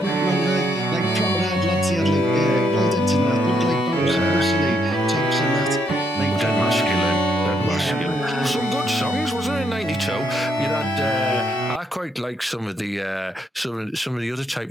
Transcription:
X:1
M:4/4
L:1/16
Q:1/4=61
K:Dmix
V:1 name="Violin"
d4 d2 ^c2 B8 | A4 B2 ^c2 d2 e2 d c B A | f8 e4 g4 |]
V:2 name="Violin"
F4 F4 E4 D2 F2 | E4 G4 F8 | A8 e8 |]
V:3 name="Viola"
F,8 G,4 B,4 | ^C4 E4 D8 | A,2 B,6 ^C2 D2 E2 F2 |]
V:4 name="Cello" clef=bass
D, ^C,2 B,, A,, G,, F,,2 G,, B,,2 A,, G,, A,,2 B,, | ^C, F,,2 G,, A,, B,,2 C, D, G,, A,,2 F,,4 | D, ^C,2 B,, A,, G,, F,,2 G,, B,,2 A,, G,, A,,2 B,, |]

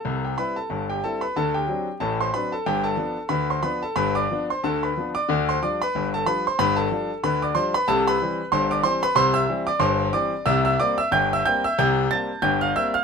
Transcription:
X:1
M:2/4
L:1/16
Q:"Swing 16ths" 1/4=92
K:C
V:1 name="Grand piano"
[Aa] [Gg] [Bb] [Aa]2 [Gg] [Aa] [Bb] | [Aa] [Gg]3 [Aa] [cc'] [Bb] [Aa] | [Gg] [Aa]3 [Bb] [cc'] [Bb] [Aa] | [Bb] [dd']2 [cc'] [Aa] [Bb]2 [dd']- |
[dd'] [cc'] [dd'] [Bb]2 [Aa] [Bb] [cc'] | [Bb] [Aa]3 [Bb] [dd'] [cc'] [Bb] | [Aa] [Bb]3 [cc'] [dd'] [cc'] [Bb] | [cc'] [ee']2 [dd'] [cc']2 [dd']2 |
[ee'] [ee'] [dd'] [ee'] [gg'] [ee'] [gg'] [ee'] | [gg']2 [aa']2 [gg'] [ff'] [ee'] [ff'] |]
V:2 name="Grand piano" clef=bass
[C,,C,]2 [G,CE]2 [G,,,G,,]2 [G,CE]2 | [D,,D,]2 [^F,CD]2 [A,,,A,,]2 [F,CD]2 | [G,,,G,,]2 [F,B,D]2 [D,,D,]2 [F,B,D]2 | [G,,,G,,]2 [F,B,D]2 [D,,D,]2 [F,B,D]2 |
[D,,D,]2 [F,G,D]2 [G,,,G,,]2 [F,G,D]2 | [G,,,G,,]2 [F,G,D]2 [D,,D,]2 [F,G,D]2 | [C,,C,]2 [E,G,C]2 [G,,,G,,]2 [E,G,C]2 | [C,,C,]2 [E,G,C]2 [G,,,G,,]2 [E,G,C]2 |
[C,,C,]2 [G,_B,C]2 [G,,,G,,]2 [G,B,C]2 | [C,,C,]2 [G,_B,C]2 [G,,,G,,]2 [G,B,C]2 |]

